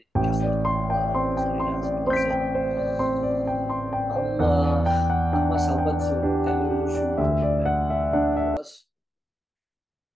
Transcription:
0.15 4.35 A1 soft
0.15 0.55 G5 soft
0.42 0.80 D5 soft
0.65 1.03 C6 soft
0.90 1.27 G5 soft
1.14 1.51 C4 soft
1.14 1.51 C6 soft
1.37 1.74 G5 soft
1.60 1.97 C6 soft
1.83 2.21 D5 soft
2.07 2.44 C4 soft
2.07 2.44 C5 soft
2.07 2.98 C6 soft
2.07 4.37 G6 soft
2.13 4.39 B6 soft
2.13 4.40 D7 soft
2.31 2.68 G5 soft
2.55 2.91 C5 soft
2.77 3.14 D5 soft
2.99 3.37 C4 soft
2.99 3.37 C6 soft
3.23 3.60 D5 soft
3.47 3.84 G5 soft
3.69 4.07 C6 soft
3.93 4.30 G5 soft
4.16 4.39 C5 soft
4.39 7.15 E2 soft
4.39 4.77 F#5 soft
4.63 5.00 D5 soft
4.86 5.23 G5 soft
5.10 5.47 F#5 soft
5.33 5.70 D4 soft
5.33 5.70 G5 soft
5.56 5.93 F#5 soft
5.78 6.16 G5 soft
6.00 6.38 D5 soft
6.23 6.61 D4 soft
6.23 6.61 G4 soft
6.47 6.85 F#5 soft
6.71 7.09 G4 soft
6.95 7.19 D5 soft
7.17 8.55 D2 soft
7.17 7.56 E5 soft
7.42 7.80 D5 soft
7.66 8.03 F#5 soft
7.90 8.27 E5 soft
8.13 8.50 D4 soft
8.13 8.50 F#5 soft
8.37 8.57 E5 soft

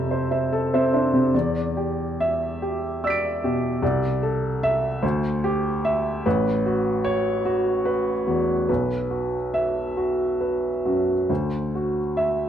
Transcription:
0.00 1.30 F2 medium
0.00 0.23 C3 soft
0.00 0.74 C4 soft
0.00 0.53 A4 soft
0.00 0.11 C5 soft
0.00 0.31 E5 medium
0.11 0.30 C5 soft
0.31 0.49 C5 soft
0.31 0.49 E5 soft
0.53 0.85 A4 medium
0.74 1.05 C4 medium
0.74 0.91 C5 soft
0.74 0.91 E5 medium
0.93 1.13 D4 soft
0.93 1.11 C5 soft
0.93 1.11 E5 soft
1.13 1.34 C3 soft
1.13 1.34 C4 soft
1.34 3.78 E2 soft
1.34 2.02 D5 soft
1.77 2.45 G4 soft
2.20 2.87 E5 medium
2.62 3.27 G4 soft
3.04 3.67 D5 medium
3.04 3.78 E6 soft
3.04 3.80 B6 soft
3.10 3.81 D7 soft
3.44 3.82 B2 soft
3.44 3.83 G4 soft
3.82 5.00 C2 medium
3.82 4.47 D5 soft
4.23 4.87 A4 soft
4.63 5.03 E5 medium
5.03 6.21 D2 medium
5.03 5.68 C5 soft
5.44 6.09 G4 medium
5.85 6.25 E5 medium
6.26 8.65 A1 medium
6.26 6.89 B4 medium
6.66 7.28 F#4 medium
7.04 7.69 C#5 medium
7.45 8.11 F#4 medium
7.85 8.52 B4 medium
8.27 8.69 E2 soft
8.27 8.69 F#4 soft
8.69 11.25 B1 medium
8.69 9.36 B4 soft
9.10 9.79 F#4 soft
9.54 10.23 E5 medium
9.97 10.67 F#4 soft
10.41 11.12 B4 soft
10.86 11.30 F#2 soft
10.86 11.30 F#4 soft
11.30 12.48 D2 soft
11.30 11.99 C5 soft
11.75 12.42 F#4 soft
12.17 12.48 E5 medium

